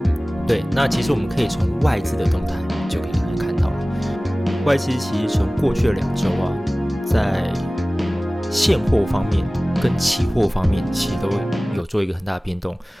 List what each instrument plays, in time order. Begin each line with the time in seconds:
0.04 slap bass D#2, analog polysynth D#3 F#3 A#3 C#4 F4, analog synth pad F4 C#5, kick, closed hi-hat, tambourine
0.28 closed hi-hat
0.49 closed hi-hat, tambourine
0.72 slap bass A#1, closed hi-hat, tambourine
0.93 snare, closed hi-hat, tambourine
1.16 closed hi-hat
1.36 analog polysynth D#3 F#3 A#3 C#4 F4, snare, closed hi-hat, tambourine
1.60 kick, closed hi-hat, tambourine
1.81 analog synth pad D#5, kick, closed hi-hat, tambourine
2.04 slap bass D#2, closed hi-hat
2.26 slap bass D#2, kick, closed hi-hat, tambourine
2.48 closed hi-hat, tambourine
2.70 snare, closed hi-hat, tambourine
2.92 slap bass D#2, closed hi-hat
3.14 slap bass A#1, kick, closed hi-hat, tambourine
3.37 closed hi-hat, tambourine
3.56 slap bass F#1, analog polysynth F#3 G#3 A#3 C#4 F4, analog synth pad A#4 G#5, kick, closed hi-hat, tambourine
3.81 closed hi-hat
4.02 closed hi-hat, tambourine
4.25 slap bass F#2, closed hi-hat, tambourine
4.46 snare, closed hi-hat, tambourine
4.69 closed hi-hat
4.89 analog polysynth F#3 G#3 A#3 C#4 F4, closed hi-hat, tambourine
5.13 flugelhorn D#4, closed hi-hat, tambourine
5.34 muted slap bass stroke, kick, closed hi-hat, tambourine
5.57 slap bass F#1, closed hi-hat
5.78 slap bass F#1, kick, closed hi-hat, tambourine
6.01 slap bass F#1, closed hi-hat, tambourine
6.23 snare, closed hi-hat, tambourine
6.46 closed hi-hat
6.67 slap bass C#2, closed hi-hat, tambourine
6.90 closed hi-hat, tambourine
7.09 slap bass F1, analog polysynth F3 G#3 C4 D#4 F4, flugelhorn A#3, analog synth pad D#5, kick, closed hi-hat, tambourine
7.34 closed hi-hat
7.55 closed hi-hat, tambourine
7.78 slap bass F2, closed hi-hat, tambourine
7.99 snare, closed hi-hat, tambourine
8.22 closed hi-hat
8.42 analog polysynth F3 G#3 C4 D#4 F4, closed hi-hat, tambourine
8.66 kick, closed hi-hat, tambourine
8.87 kick, closed hi-hat, tambourine
9.10 slap bass F1, closed hi-hat
9.31 slap bass F1, kick, closed hi-hat, tambourine
9.54 slap bass F1, closed hi-hat, tambourine
9.76 snare, closed hi-hat, tambourine
9.99 closed hi-hat
10.20 slap bass A#1, analog synth pad C5, kick, closed hi-hat, tambourine
10.43 closed hi-hat, tambourine
10.62 slap bass A#1, analog polysynth C#3 G#3 A#3 C4 F4, kick, closed hi-hat, tambourine
10.87 closed hi-hat
11.08 closed hi-hat, tambourine
11.31 slap bass A#2, closed hi-hat, tambourine
11.53 snare, closed hi-hat, tambourine
11.75 closed hi-hat